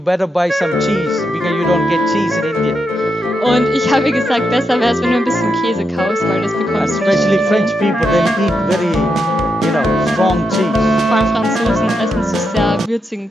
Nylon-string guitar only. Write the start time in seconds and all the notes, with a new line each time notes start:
0.71 F3 A3 D4
1.06 F3 A3 D4
1.40 F3 A3 D4
1.62 F3 A3 E4
1.97 F3 A3 D4
2.30 F3 A3 C#4
2.55 F3 A3 D4
2.89 F3 A3 D4
3.23 F3 A3 F4
3.46 F3 A3 D4
3.81 F3 A3 D4
4.14 F3 A3 D4
4.37 F3 A#3 D4
4.71 F3 A#3 D4
5.05 F3 A#3 F4
5.28 F3 A#3 C#4
5.63 F3 A#3 D4
5.96 F3 A#3 C#4
6.20 E3 A3 C#4
6.54 E3 A3 C#4
6.88 E3 A3 C#4
7.11 F3 A3 D4
7.45 F3 A3 F4
7.79 F3 A3 C#4
8.02 F3 A3 D4
8.36 F3 A3 E4
8.70 F3 A3 F4
8.92 F3 A3 D4
9.27 F3 A3 C#4
9.61 F3 A3 D4
9.83 F3 A3 E4
10.17 F3 A3 E4
10.50 F3 A3 D4
10.73 F3 A3 F4
11.07 F3 A3 C#4
11.42 F3 A3 D4
11.64 F3 A#3 D4
11.99 F3 A#3 D4
12.33 F3 A#3 C#4
12.55 F3 A#3 D4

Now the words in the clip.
better buy some cheese because you don't get cheese in India. Und ich habe gesagt, besser wäre es, wenn du ein bisschen Käse kaufst, weil das And bekommst du nicht in especially Indien. French people, they'll eat very, you know, strong cheese. Vor allem Franzosen essen so sehr würzigen